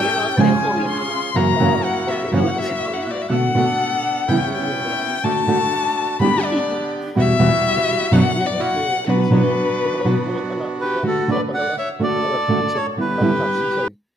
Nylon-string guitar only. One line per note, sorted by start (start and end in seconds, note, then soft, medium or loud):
0.37 0.47 C#3 medium
0.37 0.47 F3 medium
0.37 0.47 G#3 medium
0.37 0.47 C#4 medium
0.37 0.47 F4 medium
1.34 1.52 F#2 medium
1.34 1.52 C#3 medium
1.34 1.52 E3 medium
1.34 1.52 A#3 medium
1.34 1.52 C#4 medium
1.34 1.52 F#4 medium
1.59 1.68 F#2 medium
1.59 1.69 C#3 medium
1.59 1.68 E3 medium
1.59 1.69 A#3 medium
1.59 1.69 C#4 medium
1.59 1.69 F#4 medium
2.31 2.41 F#2 medium
2.31 2.41 C#3 medium
2.31 2.42 E3 medium
2.31 2.42 A#3 medium
2.31 2.42 C#4 medium
2.31 2.42 F#4 medium
3.29 3.47 B2 medium
3.29 3.47 D3 medium
3.29 3.47 A3 medium
3.29 3.48 B3 medium
3.29 3.47 F#4 medium
3.54 3.64 B2 medium
3.54 3.64 D3 medium
3.54 3.64 A3 medium
3.54 3.64 B3 medium
3.54 3.64 F#4 medium
4.29 4.37 C#3 medium
4.29 4.37 E3 medium
4.29 4.37 G3 medium
4.29 4.37 B3 medium
4.29 4.38 E4 medium
5.24 5.41 D3 medium
5.24 5.41 A3 medium
5.24 5.41 D4 medium
5.24 5.41 F#4 medium
5.47 5.57 D3 medium
5.47 5.57 A3 medium
5.47 5.57 D4 medium
5.47 5.57 F#4 medium
6.20 6.29 D3 medium
6.20 6.29 G3 medium
6.20 6.29 B3 medium
6.20 6.30 G4 medium
7.15 7.32 E2 medium
7.15 7.33 B2 medium
7.15 7.33 E3 medium
7.15 7.33 G3 medium
7.15 7.33 B3 medium
7.15 7.33 F#4 medium
7.39 7.48 E2 medium
7.39 7.48 B2 loud
7.39 7.49 E3 medium
7.39 7.48 G3 medium
7.39 7.48 B3 medium
7.39 7.49 F#4 loud
8.11 8.20 F#2 medium
8.11 8.20 B2 medium
8.11 8.21 F#3 medium
8.11 8.21 B3 medium
8.11 8.21 D4 loud
8.11 8.21 F#4 loud
9.07 9.24 B2 medium
9.07 9.25 F#3 medium
9.07 9.24 B3 medium
9.07 9.25 D4 medium
9.07 9.25 F#4 medium
9.30 9.40 B2 medium
9.30 9.40 F#3 medium
9.30 9.40 B3 medium
9.30 9.41 D4 loud
9.30 9.41 F#4 loud
10.05 10.14 B2 medium
10.05 10.14 F#3 medium
10.05 10.14 B3 medium
10.05 10.14 D4 medium
10.05 10.15 F#4 medium
11.03 11.20 D3 medium
11.03 11.21 A3 medium
11.03 11.21 D4 medium
11.03 11.21 F#4 medium
11.28 11.37 D3 medium
11.28 11.37 A3 medium
11.28 11.38 D4 medium
11.28 11.38 F#4 medium
12.00 12.18 D3 medium
12.00 12.17 A3 medium
12.00 12.18 D4 medium
12.00 12.18 F#4 medium
12.48 12.58 D3 medium
12.48 12.58 A3 medium
12.48 12.59 D4 medium
12.48 12.59 F#4 medium
12.97 13.15 D3 medium
12.97 13.15 G3 soft
12.97 13.15 B3 medium
12.97 13.15 E4 medium
13.21 13.31 D3 medium
13.21 13.31 G3 medium
13.21 13.31 B3 medium
13.21 13.32 E4 medium